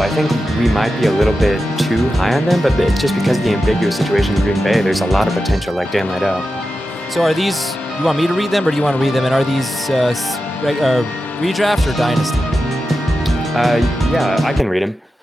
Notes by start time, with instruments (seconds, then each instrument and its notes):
Already playing: distorted electric guitar D#3 G3 A#3 D#4, clean electric guitar D#3 A#3
0.06 lead electric guitar D#5 G5
0.10 fingered electric bass D#3, distorted electric guitar A#3 D#4, clean electric guitar G4, closed hi-hat
0.14 distorted electric guitar G3
0.21 snare
0.26 distorted electric guitar D#3, clean electric guitar D#4, lead electric guitar D#5 G5, closed hi-hat, tambourine
0.30 distorted electric guitar G3 A#3 D#4, snare
0.46 fingered electric bass D#2, clean electric guitar F3, distorted electric guitar A#3 D#4, lead electric guitar G5 A#5, closed hi-hat
0.51 distorted electric guitar G3
0.65 fingered electric bass D#2, distorted electric guitar D#3 G3 A#3 D#4, clean electric guitar A#3, lead electric guitar G5 A#5, kick, closed hi-hat
0.76 fingered electric bass C3
0.83 distorted electric guitar G3 A#3 D#4, clean electric guitar G4, lead electric guitar G5 A#5, closed hi-hat
0.87 distorted electric guitar D#3
1.02 distorted electric guitar D#3 G3 A#3 D#4, clean electric guitar D#4, lead electric guitar G5, snare, closed hi-hat, tambourine
1.21 fingered electric bass D#2, clean electric guitar F3, distorted electric guitar G3 A#3 D#4, kick, closed hi-hat
1.39 fingered electric bass D#2, distorted electric guitar D#3 G3 A#3 D#4, clean electric guitar D#3, kick, closed hi-hat
1.58 fingered electric bass D#3, distorted electric guitar G3 A#3 D#4, clean electric guitar G4, closed hi-hat
1.70 snare
1.76 distorted electric guitar D#3 G3 A#3 D#4, closed hi-hat, tambourine
1.79 clean electric guitar D#4, snare, tambourine
1.96 fingered electric bass D#2, clean electric guitar F3, distorted electric guitar G3 A#3 D#4, closed hi-hat
2.14 fingered electric bass D#2, distorted electric guitar D#3 G3 A#3 D#4, clean electric guitar A#3, kick, closed hi-hat
2.24 fingered electric bass C3
2.31 distorted electric guitar D#3 G3 A#3 D#4, clean electric guitar G4, closed hi-hat
2.50 distorted electric guitar D#3 G3 A#3 D#4, clean electric guitar D#4, lead electric guitar A#5, snare, closed hi-hat, tambourine
2.69 fingered electric bass D2, clean electric guitar F3, distorted electric guitar G3 A#3 D#4, lead electric guitar F5, kick, closed hi-hat
2.88 fingered electric bass G2, distorted electric guitar G2 D3 G3 A#3 D4, clean electric guitar G2, lead electric guitar A#5, kick, closed hi-hat
3.06 fingered electric bass G3, distorted electric guitar A#3 D4, clean electric guitar G4, lead electric guitar F5, closed hi-hat
3.11 distorted electric guitar G3
3.17 snare
3.25 clean electric guitar D4, lead electric guitar A#5, snare, closed hi-hat, tambourine
3.27 distorted electric guitar G2 D3 G3 A#3 D4, tambourine
3.44 fingered electric bass G2, clean electric guitar F3, distorted electric guitar A#3 D4, lead electric guitar F5, closed hi-hat
3.49 distorted electric guitar G3
3.63 fingered electric bass G2, distorted electric guitar D3 G3 A#3 D4, clean electric guitar A#3, lead electric guitar G5, kick, closed hi-hat
3.74 fingered electric bass F3
3.82 distorted electric guitar G2 D3 G3 A#3 D4, clean electric guitar G4, closed hi-hat
4.00 distorted electric guitar D3, snare, closed hi-hat, tambourine
4.01 distorted electric guitar G3 A#3 D4, clean electric guitar D4, tambourine
4.18 fingered electric bass G2, clean electric guitar F3, distorted electric guitar G3 A#3 D4, kick, closed hi-hat
4.36 fingered electric bass G2, distorted electric guitar G2 D3 G3 A#3, clean electric guitar G2, kick, closed hi-hat
4.40 distorted electric guitar D4
4.55 fingered electric bass G3, distorted electric guitar A#3 D4, clean electric guitar G4, closed hi-hat
4.59 distorted electric guitar G3
4.66 snare
4.73 distorted electric guitar G2, snare, closed hi-hat, tambourine
4.76 distorted electric guitar D3 G3 A#3 D4, clean electric guitar D4, tambourine
4.92 fingered electric bass G2, clean electric guitar F3, distorted electric guitar G3 A#3 D4, closed hi-hat
5.11 fingered electric bass G2, distorted electric guitar D3 G3 A#3 D4, clean electric guitar A#3, lead electric guitar F5, kick, closed hi-hat
5.23 fingered electric bass F3
5.30 distorted electric guitar G2 D3 G3 A#3 D4, clean electric guitar G4, lead electric guitar G5, closed hi-hat
5.49 kick, crash
5.68 lead electric guitar G5
5.85 distorted electric guitar C3 G3 C4 D#4
6.04 distorted electric guitar G3 C4 D#4
6.10 lead electric guitar D#5
6.22 distorted electric guitar C3 G3 C4 D#4
6.40 distorted electric guitar G3 C4 D#4
6.45 lead electric guitar G5
6.58 distorted electric guitar C3 G3 C4 D#4
6.63 lead electric guitar C6
6.78 distorted electric guitar C3 G3 C4 D#4
6.96 distorted electric guitar C3 G3 C4 D#4
7.16 distorted electric guitar G3 C4 D#4, lead electric guitar A5
7.33 distorted electric guitar C3 G3 C4 D#4, lead electric guitar G5
7.52 distorted electric guitar G3 C4 D#4, lead electric guitar F5
7.71 distorted electric guitar C3 G3 C4 D#4
7.90 distorted electric guitar G3 C4 D#4, lead electric guitar D#5
8.08 distorted electric guitar C3 G3 C4 D#4, lead electric guitar D#5
8.27 distorted electric guitar C3 G3 C4 D#4
8.46 distorted electric guitar C3 G3 C4 D#4
8.65 distorted electric guitar G3 C4 D#4
8.83 distorted electric guitar G2 D3 G3 A#3 D4
9.01 distorted electric guitar G3 A#3 D4, lead electric guitar D5
9.20 distorted electric guitar G2 D3 G3 A#3 D4
9.38 distorted electric guitar G3 A#3 D4, lead electric guitar F5
9.56 distorted electric guitar D3 G3 A#3 D4, lead electric guitar A#5
9.75 distorted electric guitar G2 D3 G3 A#3 D4
9.94 distorted electric guitar D3 G3 A#3 D4
10.12 distorted electric guitar G3 A#3 D4
10.17 lead electric guitar G5
10.31 distorted electric guitar G2 D3 G3 A#3 D4, lead electric guitar F5
10.48 distorted electric guitar G3 A#3 D4
10.67 distorted electric guitar G2 D3 G3 A#3 D4
10.71 lead electric guitar A#5
10.85 distorted electric guitar G3 A#3 D4
11.04 distorted electric guitar D3 G3 A#3 D4
11.22 distorted electric guitar G2 D3 G3 A#3 D4
11.40 distorted electric guitar D3 G3 A#3 D4
11.58 distorted electric guitar G3 A#3 D4
11.78 fingered electric bass D#2, distorted electric guitar D#3 G3 A#3 D#4, clean electric guitar D#3, kick, crash
11.95 fingered electric bass D#3, distorted electric guitar G3 A#3 D#4, trumpet A#3, clean electric guitar G4, lead electric guitar D#5, closed hi-hat
12.14 distorted electric guitar D#3 G3 A#3 D#4, clean electric guitar D#4, snare, closed hi-hat, tambourine
12.34 fingered electric bass D#2, clean electric guitar F3, distorted electric guitar G3 A#3 D#4, kick, closed hi-hat
12.53 fingered electric bass D#2, distorted electric guitar D#3 G3 A#3 D#4, clean electric guitar A#3, trumpet G4, lead electric guitar A#5, kick, closed hi-hat
12.61 fingered electric bass C3
12.71 distorted electric guitar D#3 G3 A#3 D#4, clean electric guitar G4, closed hi-hat
12.89 distorted electric guitar D#3 G3 A#3 D#4, clean electric guitar D#4, snare, closed hi-hat, tambourine
13.08 fingered electric bass D#2, clean electric guitar F3, distorted electric guitar G3 A#3 D#4, kick, closed hi-hat
13.19 snare
13.27 fingered electric bass D#2, clean electric guitar D#3, distorted electric guitar D#3 G3 A#3 D#4, trumpet D#4, lead electric guitar G5, kick, closed hi-hat
13.45 fingered electric bass D#3, distorted electric guitar G3 A#3 D#4, clean electric guitar G4, closed hi-hat
13.63 distorted electric guitar D#3 G3 A#3 D#4, clean electric guitar D#4, snare, closed hi-hat, tambourine
13.81 fingered electric bass D#2, clean electric guitar F3, distorted electric guitar G3 A#3 D#4, kick, closed hi-hat
14.00 fingered electric bass D#2, distorted electric guitar D#3 G3 A#3 D#4, clean electric guitar A#3, trumpet A#3, lead electric guitar D#5, kick, closed hi-hat
14.11 fingered electric bass C3
14.18 distorted electric guitar D#3 G3 A#3 D#4, clean electric guitar G4, closed hi-hat
14.37 distorted electric guitar D#3 G3 A#3 D#4, clean electric guitar D#4, snare, closed hi-hat, tambourine
14.55 fingered electric bass D#2, clean electric guitar F3, distorted electric guitar A#3 D#4, kick, closed hi-hat